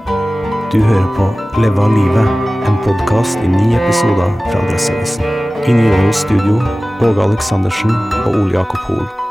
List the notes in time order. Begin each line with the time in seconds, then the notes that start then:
0.05 G2 D3 G4 A#4 D5 G5 A#5, bombo low
0.42 G3 A#3 D4 A#4 D5 G5 A#5, bombo low
0.61 A#4 D5 A#5
0.78 C3 D3 G4 A#4 D5 G5 A#5, bombo low
1.16 G3 A#3 D4 A#4 D5 G5 A#5, bombo rim, bombo low
1.35 A#4 D5 A#5
1.52 C3 G4 C5 D#5 G5 C6, bombo low
1.88 G3 C4 D#4 C5 D#5 G5 C6
2.07 C5 D#5 C6
2.26 G2 G4 C5 D#5 G5 C6, bombo low
2.61 G3 C4 D#4 C5 D#5 G5 C6, bombo rim
2.81 C5 D#5 C6
2.98 F2 C3 F4 A4 C5 F5, bombo low
3.35 F3 A3 C4 A4 C5 F5
3.53 C5 F5
3.71 C3 F3 A4 C5 F5, bombo low
4.07 F3 A3 C4 A4 C5 F5, bombo rim
4.26 C5 F5
4.45 A#2 D3 A#4 D5 F5, bombo low
4.81 F3 A#3 D4 A#4 D5 F5
5.00 D5 F5
5.18 F2 D3 A#4 D5 F5, bombo low
5.55 D3 F3 A#3 D4 A4 A#4 D5 F5, bombo rim
5.69 A#4
5.74 D5 F5
5.91 G2 G4 A#4 D5 G5 A#5, bombo low
6.28 G2 G3 A#3 D4 A#4 D5 G5 A#5, bombo low
6.46 A#4 D5 A#5
6.65 D3 G4 A#4 D5 G5 A#5, bombo low
7.00 G3 A#3 D4 A#4 D5 G5 A#5, bombo rim
7.20 A#4 D5 A#5
7.37 C3 G4 C5 D#5 G5 C6, bombo low
7.75 G2 G3 D#4 C5 D#5 G5 C6
7.92 C5 D#5 C6
8.11 C3 G4 C5 D#5 G5 C6, bombo low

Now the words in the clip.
Du hører på Leva livet, en podkast i ni episoder fra Adresseavisen. I Nidaros studio Åge Aleksandersen og Ole Jakob Hoel.